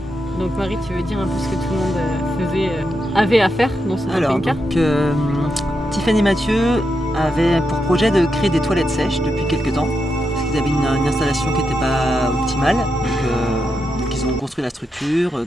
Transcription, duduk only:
0.04 1.27 E4 medium
1.25 3.65 D4 medium
4.84 5.47 E4 medium
5.46 6.07 D4 medium
6.06 6.65 E4 medium
6.66 7.28 E4 medium
7.26 9.39 D4 medium
9.65 13.26 C4 medium
13.25 14.18 A3 medium

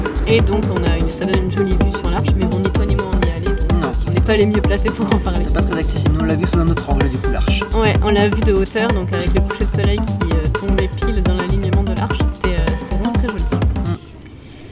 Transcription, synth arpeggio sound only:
0.29 0.32 D3 medium
0.53 0.58 A3 loud
0.63 0.73 G3 medium
0.86 0.93 D4 medium
1.24 1.31 G3 medium
1.57 1.64 G4 loud
1.81 1.91 G3 loud
2.18 2.21 D3 medium
2.42 2.47 A3 loud
2.52 2.62 G3 medium
2.75 2.82 D4 medium
3.13 3.20 G3 medium
3.46 3.53 G4 loud
3.70 3.80 G3 loud
4.07 4.10 D3 medium
4.31 4.35 A3 loud
4.41 4.51 G3 medium
4.64 4.71 D4 medium
5.02 5.06 G3 medium
5.35 5.42 G3 medium
5.59 5.69 G3 loud
5.96 5.99 D3 medium
6.20 6.25 A3 loud
6.30 6.40 G3 medium
6.53 6.60 D4 medium
6.91 6.98 G3 medium
7.24 7.31 G4 loud
7.48 7.58 G3 loud
7.85 7.88 D3 medium
8.09 8.14 A3 loud
8.19 8.29 G3 medium
8.42 8.49 D4 medium
8.80 8.87 G3 medium
9.13 9.20 G4 loud
9.37 9.47 G3 loud
9.74 9.77 D3 medium
9.98 10.03 A3 loud
10.07 10.18 G3 medium
10.31 10.38 D4 medium
10.68 10.76 G3 medium
11.02 11.09 G4 loud
11.26 11.36 G3 loud
11.63 11.66 D3 medium
11.87 11.92 A3 loud
11.97 12.07 G3 medium
12.20 12.27 D4 medium
12.58 12.62 D3 medium
12.67 12.74 G3 loud
12.91 12.98 G3 medium
13.05 13.12 A#3 loud
13.15 13.19 G3 medium
13.52 13.57 F3 medium
13.76 13.81 G3 medium

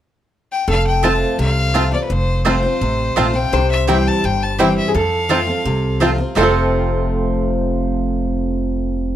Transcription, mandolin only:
1.03 1.12 C4 medium
1.03 1.12 F4 medium
1.03 1.13 C5 loud
1.03 1.13 A5 loud
1.74 1.83 C4 medium
1.74 1.83 F4 medium
1.74 1.84 C5 medium
1.74 1.84 A5 loud
2.45 2.54 C4 medium
2.45 2.55 F4 medium
2.45 2.55 C5 loud
2.45 2.55 A5 loud
3.16 3.25 C4 medium
3.16 3.26 F4 medium
3.16 3.26 C5 medium
3.16 3.26 A5 loud
3.88 3.97 C4 medium
3.88 3.97 E4 medium
3.88 3.97 C5 medium
3.88 3.97 G5 medium
4.59 4.68 C4 medium
4.59 4.68 E4 medium
4.59 4.68 C5 loud
4.59 4.68 G5 medium
5.29 5.39 C4 medium
5.29 5.39 F4 medium
5.29 5.39 C5 medium
5.29 5.39 A5 medium
6.00 6.10 C4 medium
6.00 6.10 F4 medium
6.00 6.10 C5 loud
6.00 6.10 A5 medium
6.35 9.16 C4 medium
6.35 9.16 F4 medium
6.35 9.16 C5 medium
6.35 9.16 A5 medium

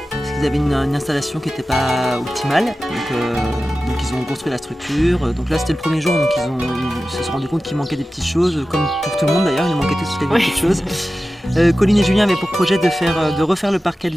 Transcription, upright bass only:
0.12 0.82 C#2 loud
1.72 1.91 F#2 medium
3.34 4.05 C#2 loud
4.98 5.69 B1 loud
6.60 7.29 E2 loud
8.20 8.90 E2 loud
9.81 10.35 F#2 loud
10.65 10.88 E1 medium
10.90 11.17 F#1 medium
11.21 11.43 A#1 medium
11.46 12.16 B1 loud
13.07 13.44 E2 loud

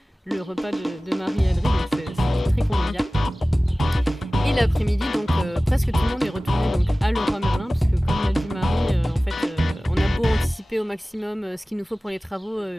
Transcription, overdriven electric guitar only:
1.65 1.82 G#3 medium
1.65 1.82 D4 medium
1.65 1.82 F#4 medium
1.65 1.82 B4 loud
1.92 muted overdriven electric guitar stroke soft
2.07 muted overdriven electric guitar stroke soft
2.18 2.32 G#3 medium
2.18 2.32 D4 medium
2.18 2.32 F#4 medium
2.18 2.32 B4 medium
2.33 2.45 G#3 soft
2.33 2.45 D4 medium
2.33 2.44 F#4 medium
2.33 2.44 B4 medium
2.60 muted overdriven electric guitar stroke medium
2.72 2.89 G#3 medium
2.72 2.88 D4 medium
2.72 2.87 F#4 medium
2.72 2.87 B4 loud
2.88 muted overdriven electric guitar stroke medium
3.00 muted overdriven electric guitar stroke soft
3.15 3.26 G#3 medium
3.15 3.26 D4 medium
3.15 3.26 F#4 medium
3.15 3.27 B4 medium
3.27 muted overdriven electric guitar stroke soft
3.41 muted overdriven electric guitar stroke soft
3.80 3.96 G#3 medium
3.80 3.97 D4 medium
3.80 3.97 F#4 medium
3.80 3.97 B4 medium
4.07 muted overdriven electric guitar stroke soft
4.22 muted overdriven electric guitar stroke soft
4.33 4.47 G#3 medium
4.33 4.47 D4 medium
4.33 4.47 F#4 medium
4.33 4.47 B4 medium
4.48 4.59 G#3 medium
4.48 4.59 D4 medium
4.48 4.59 F#4 medium
4.48 4.59 B4 medium
4.61 muted overdriven electric guitar stroke soft
4.75 muted overdriven electric guitar stroke soft
5.01 5.12 G#3 medium
5.01 5.13 D4 medium
5.01 5.13 F#4 medium
5.01 5.13 B4 medium
5.13 muted overdriven electric guitar stroke soft
5.28 5.39 G#3 medium
5.28 5.39 D4 medium
5.28 5.40 F#4 medium
5.28 5.40 B4 medium
5.40 muted overdriven electric guitar stroke soft
5.56 muted overdriven electric guitar stroke medium
5.94 6.11 G#3 medium
5.94 6.11 D4 medium
5.94 6.11 F#4 loud
5.94 6.12 B4 medium
6.21 muted overdriven electric guitar stroke soft
6.36 muted overdriven electric guitar stroke soft
6.47 6.61 G#3 medium
6.47 6.61 D4 medium
6.47 6.62 F#4 medium
6.47 6.62 B4 medium
6.63 6.73 G#3 medium
6.63 6.74 D4 medium
6.63 6.74 F#4 medium
6.63 6.73 B4 medium
6.74 muted overdriven electric guitar stroke soft
6.89 muted overdriven electric guitar stroke soft
7.15 7.27 G#3 medium
7.15 7.27 D4 medium
7.15 7.28 F#4 medium
7.15 7.28 B4 medium
7.28 muted overdriven electric guitar stroke soft
7.43 7.53 G#3 medium
7.43 7.54 D4 medium
7.43 7.54 F#4 medium
7.43 7.55 B4 medium
7.55 muted overdriven electric guitar stroke soft
7.70 muted overdriven electric guitar stroke medium
8.08 8.25 G#3 loud
8.08 8.25 D4 medium
8.08 8.26 F#4 medium
8.08 8.26 B4 loud
8.36 muted overdriven electric guitar stroke soft
8.51 muted overdriven electric guitar stroke soft
8.62 8.76 G#3 medium
8.62 8.76 D4 medium
8.62 8.76 F#4 medium
8.62 8.76 B4 medium
8.77 8.88 G#3 soft
8.77 8.88 D4 medium
8.77 8.88 F#4 medium
8.77 8.88 B4 medium
8.89 muted overdriven electric guitar stroke soft
9.05 muted overdriven electric guitar stroke medium
9.31 9.42 G#3 medium
9.31 9.43 D4 medium
9.31 9.43 F#4 medium
9.31 9.43 B4 medium
9.43 muted overdriven electric guitar stroke soft
9.58 9.69 G#3 medium
9.58 9.69 D4 medium
9.58 9.69 F#4 medium
9.58 9.70 B4 medium
9.70 muted overdriven electric guitar stroke soft
9.85 muted overdriven electric guitar stroke soft
9.97 10.14 G#3 medium
9.97 10.15 D4 medium
9.97 10.15 F#4 medium
9.97 10.15 B4 medium
10.24 10.41 G#3 medium
10.24 10.41 D4 medium
10.24 10.42 F#4 loud
10.24 10.42 B4 medium

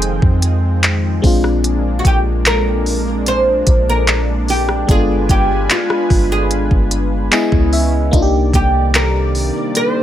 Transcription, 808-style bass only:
0.00 0.20 F1 loud
0.22 1.20 F2 loud
1.24 2.02 A#1 loud
2.05 3.63 A#1 loud
3.67 4.85 A#1 loud
4.89 5.28 G1 loud
5.29 5.68 G1 loud
6.10 6.52 G1 loud
6.51 6.70 G#1 loud
6.71 7.29 G1 loud
7.52 8.11 C#2 medium
8.13 8.52 C2 loud
8.54 9.51 C2 loud

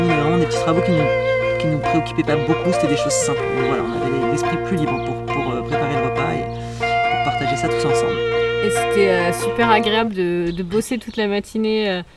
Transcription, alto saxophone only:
0.00 0.57 A#4 medium
0.56 2.04 C5 loud
2.32 2.47 A#4 medium
2.49 2.61 A#4 medium
2.64 2.76 C5 medium
2.74 2.88 D5 medium
2.87 2.97 A#4 medium
2.98 3.12 D5 medium
3.10 3.24 C5 medium
3.22 3.42 A#4 medium
3.40 3.83 G4 medium
3.81 5.39 F4 medium
6.82 7.65 F5 loud
7.68 10.09 A#4 medium

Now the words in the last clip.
nous on avait vraiment des petits travaux qui nous qui nous préoccupaient pas beaucoup, c'était des choses simples. Donc voilà, on avait les- l'esprit plus libre pour, pour euh, préparer le repas et pour partager ça tous ensemble. Et c'était euh, super agréable de, de bosser toute la matinée euh,